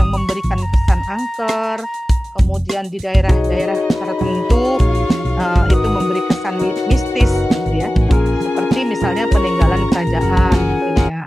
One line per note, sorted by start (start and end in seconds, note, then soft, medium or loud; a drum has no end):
0.00 0.21 G#1 medium
0.00 0.19 D#6 loud
0.13 0.64 C#6 medium
0.13 closed hi-hat medium
0.28 muted fingered electric bass stroke soft
0.28 cross-stick loud
0.28 closed hi-hat medium
0.43 0.58 A#1 medium
0.43 closed hi-hat medium
0.58 1.04 F#1 medium
0.58 closed hi-hat medium
0.62 1.81 A#5 medium
0.73 kick medium
0.73 closed hi-hat soft
0.88 kick loud
0.88 closed hi-hat medium
1.03 closed hi-hat soft
1.19 closed hi-hat medium
1.34 closed hi-hat soft
1.48 cross-stick loud
1.48 closed hi-hat medium
1.63 closed hi-hat soft
1.78 closed hi-hat medium
1.83 2.37 A#5 medium
1.94 closed hi-hat medium
2.09 kick medium
2.09 closed hi-hat medium
2.24 closed hi-hat soft
2.38 2.62 F1 medium
2.38 kick medium
2.38 closed hi-hat medium
2.54 closed hi-hat medium
2.69 cross-stick loud
2.69 closed hi-hat medium
2.84 closed hi-hat medium
2.99 muted fingered electric bass stroke soft
2.99 closed hi-hat medium
3.14 3.26 F#1 medium
3.14 kick medium
3.14 closed hi-hat soft
3.28 3.52 B1 loud
3.28 3.69 D#4 loud
3.28 4.48 D#4 medium
3.28 3.69 F#4 medium
3.28 3.70 G#4 medium
3.28 3.70 C#5 loud
3.28 4.48 D#5 medium
3.28 kick loud
3.28 closed hi-hat medium
3.28 muted conga soft
3.44 closed hi-hat medium
3.60 closed hi-hat medium
3.60 muted conga soft
3.73 4.14 D#4 medium
3.73 4.15 F#4 medium
3.73 4.15 G#4 medium
3.73 4.16 C#5 medium
3.73 closed hi-hat soft
3.90 4.75 B4 soft
3.90 4.55 B5 medium
3.90 snare loud
3.90 high conga medium
4.05 closed hi-hat soft
4.18 4.73 D#4 medium
4.18 4.73 F#4 medium
4.18 4.74 G#4 medium
4.18 4.74 C#5 medium
4.18 open hi-hat medium
4.18 muted conga soft
4.18 low conga medium
4.35 closed hi-hat medium
4.50 5.68 F4 medium
4.50 5.68 F5 medium
4.50 kick medium
4.50 closed hi-hat medium
4.50 muted conga soft
4.54 5.42 C#6 loud
4.65 closed hi-hat soft
4.78 5.03 A#1 medium
4.78 5.60 D#4 medium
4.78 5.60 F#4 medium
4.78 5.61 G#4 medium
4.78 5.61 C#5 medium
4.78 kick medium
4.78 closed hi-hat medium
4.95 closed hi-hat medium
5.10 snare loud
5.10 high conga medium
5.25 5.36 B1 medium
5.25 closed hi-hat soft
5.40 5.96 D#5 soft
5.40 5.75 F6 medium
5.40 closed hi-hat medium
5.40 high conga soft
5.55 5.70 G1 medium
5.55 kick medium
5.55 closed hi-hat soft
5.55 high conga medium
5.69 5.93 G#1 loud
5.69 6.50 D#4 medium
5.69 6.51 F#4 medium
5.69 8.07 F#4 medium
5.69 6.51 A#4 medium
5.69 6.52 B4 medium
5.69 8.07 F#5 medium
5.69 kick loud
5.69 closed hi-hat medium
5.69 muted conga soft
5.73 6.62 D#6 loud
5.85 closed hi-hat medium
6.00 closed hi-hat medium
6.00 muted conga soft
6.15 closed hi-hat soft
6.30 snare loud
6.30 high conga medium
6.45 closed hi-hat soft
6.59 7.14 D#4 medium
6.59 7.14 F#4 medium
6.59 7.15 A#4 medium
6.59 7.15 C#5 medium
6.59 closed hi-hat medium
6.59 muted conga medium
6.76 snare soft
6.76 closed hi-hat medium
6.90 kick medium
6.90 closed hi-hat medium
6.90 muted conga soft
6.90 low conga medium
7.06 closed hi-hat soft
7.19 7.44 F#1 medium
7.19 8.01 D#4 medium
7.19 8.01 F#4 medium
7.19 8.02 A#4 medium
7.19 8.02 B4 medium
7.19 7.35 D#5 medium
7.19 kick medium
7.19 closed hi-hat medium
7.35 7.49 F#5 medium
7.35 closed hi-hat medium
7.50 7.79 F#5 medium
7.50 muted fingered electric bass stroke soft
7.50 snare loud
7.50 high conga medium
7.66 7.77 G#1 medium
7.66 closed hi-hat medium
7.80 8.09 G#5 medium
7.80 closed hi-hat medium
7.80 high conga soft
7.96 8.07 A1 medium
7.96 kick medium
7.96 closed hi-hat soft
7.96 high conga medium
8.09 8.34 A#1 loud
8.09 8.50 C#4 loud
8.09 8.51 F4 medium
8.09 8.99 G#4 medium
8.09 8.51 G#4 medium
8.09 8.52 A#4 loud
8.09 8.99 G#5 medium
8.09 kick loud
8.09 closed hi-hat medium
8.09 muted conga soft
8.26 closed hi-hat medium
8.41 closed hi-hat medium
8.41 muted conga soft
8.54 8.96 C#4 medium
8.54 8.96 F4 medium
8.54 8.97 G#4 medium
8.54 8.97 A#4 medium
8.54 closed hi-hat medium
8.71 9.36 A#5 medium
8.71 snare loud
8.71 high conga medium
8.86 closed hi-hat soft
9.00 9.54 C#4 medium
9.00 9.55 F4 medium
9.00 9.55 G#4 medium
9.00 10.20 A#4 medium
9.00 9.56 A#4 medium
9.00 10.19 A#5 medium
9.00 closed hi-hat medium
9.00 muted conga medium
9.00 low conga medium
9.16 closed hi-hat medium
9.31 10.17 C#5 medium
9.31 9.96 C#6 loud
9.31 kick medium
9.31 closed hi-hat medium
9.31 muted conga soft
9.47 closed hi-hat soft
9.60 9.84 G#1 medium
9.60 10.19 C#4 medium
9.60 10.21 F4 medium
9.60 10.21 G#4 medium
9.60 10.22 A#4 medium
9.60 kick medium
9.60 closed hi-hat medium
9.77 closed hi-hat medium
9.92 10.48 A#4 medium
9.92 10.56 A#5 loud
9.92 muted fingered electric bass stroke soft
9.92 snare loud
9.92 high conga medium
10.07 10.18 A#1 medium
10.07 closed hi-hat medium
10.20 10.45 F#1 medium
10.20 10.49 C#4 medium
10.20 10.51 F#4 medium
10.20 10.50 F#4 medium
10.20 10.51 G#4 medium
10.20 10.52 A#4 medium
10.20 10.51 F#5 medium
10.20 closed hi-hat medium
10.20 high conga soft
10.37 kick medium
10.37 closed hi-hat soft
10.37 high conga medium
10.50 10.72 F#1 loud
10.50 10.71 C#4 medium
10.50 10.72 F4 medium
10.50 10.72 F#4 medium
10.50 10.73 G#4 medium
10.50 10.73 A#4 medium
10.50 10.72 F#5 medium
10.50 kick loud
10.50 snare loud
10.50 crash medium
10.55 11.11 G#5 loud
10.82 11.11 C#5 medium
10.96 11.11 F#1 medium
10.96 11.11 C#4 loud
10.96 11.11 F4 medium
10.96 11.11 F#4 loud
10.96 11.11 G#4 medium
10.96 11.11 A#4 loud
10.96 11.11 F#5 medium
10.96 kick loud
10.96 snare medium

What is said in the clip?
yang memberikan kesan angker, kemudian di daerah-daerah tertentu uh, itu memberi kesan mistis gitu ya. Seperti misalnya peninggalan kerajaan mungkin ya